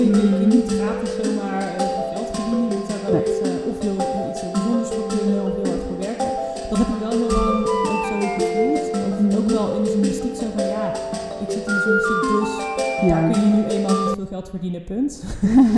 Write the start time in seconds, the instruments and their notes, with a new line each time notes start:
Already playing: kalimba C4 A4 B4 C5
0.14 kalimba G3 F5, maracas
0.32 kalimba G3 C5
0.50 kalimba A4 G5, maracas
0.69 kalimba G3 A4, maracas
0.87 kalimba B4 D5
1.05 kalimba A4 B4, maracas
1.24 kalimba C4 D4, maracas
1.42 kalimba G5
1.61 kalimba D5, maracas
1.79 kalimba C4 C5 G5, maracas
1.97 kalimba E5
2.16 kalimba G4 F5, maracas
2.34 kalimba F3 C6, maracas
2.52 kalimba F3 B4
2.71 kalimba G4 F5, maracas
2.89 kalimba F3 G4, maracas
3.07 kalimba A4 C5
3.25 kalimba G4 A4, maracas
3.44 kalimba C4, maracas
3.62 kalimba G5
3.81 kalimba D5, maracas
3.99 kalimba C4 C5 G5, maracas
4.17 kalimba E5
4.36 kalimba G4 F5, maracas
4.54 kalimba G3 C6, maracas
4.73 kalimba G3 C5
4.91 kalimba A4 G5, maracas
5.09 kalimba G3 A4, maracas
5.28 kalimba B4 D5
5.46 kalimba A4 B4
5.65 kalimba C4 D4, maracas
5.83 kalimba G5
6.02 kalimba D5, maracas
6.19 kalimba C4 C5 G5, maracas
6.37 kalimba E5
6.56 kalimba G4 F5, maracas
6.74 kalimba G3 C6, maracas
6.92 kalimba G3 E5
7.10 kalimba A4 C5, maracas
7.29 kalimba G3 A4, flute D6, maracas
7.47 kalimba B4 C5
7.65 kalimba A4, flute B5, maracas
7.83 kalimba F3 D4, flute A5, maracas
8.04 flute G5
8.21 kalimba G4, flute F5, maracas
8.39 kalimba F3 F4 A4, flute F5, maracas
8.57 kalimba A4
8.75 kalimba C4 D5, maracas
8.93 kalimba G3 B4, maracas
9.11 kalimba G3 E5
9.30 kalimba C5, maracas
9.48 kalimba G3 A4, maracas
9.66 kalimba B4 C5
9.85 kalimba A4, maracas
10.03 kalimba C4 D4, maracas
10.21 kalimba G5
10.39 kalimba D5, maracas
10.58 kalimba C4 C5 E5, maracas
10.76 kalimba E5
10.94 kalimba G4 A5, maracas
11.13 kalimba F3 F5, maracas
11.31 kalimba F3 D5
11.49 kalimba G4 B4, maracas
11.67 kalimba F3 G4, flute F6, maracas
11.86 kalimba A4 B4
12.04 kalimba G4, flute D6, maracas
12.22 kalimba C4, flute C6, maracas
12.41 kalimba G5, flute A5
12.59 kalimba D5, flute G5, maracas
12.77 kalimba C4 C5 E5, flute G5, maracas
12.97 kalimba E5
13.15 kalimba G4 A5
13.33 kalimba G3 F5, maracas
13.52 kalimba G3 E5
13.70 kalimba A4 C5, maracas
13.88 kalimba G3 A4, flute D6, maracas
14.07 kalimba B4 C5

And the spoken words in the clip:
Je, mm. je kunt niet gratis zomaar uh, veel geld verdienen. Je moet daar wel echt uh, of heel, iets heel bijzonders voor kunnen of heel hard voor werken. Dat heb ik wel heel lang ook zo gevoeld. Of mm. ook wel in de journalistiek zo van, ja, ik zit in de journalistiek, dus ja. daar kun je nu eenmaal niet veel geld verdienen, punt.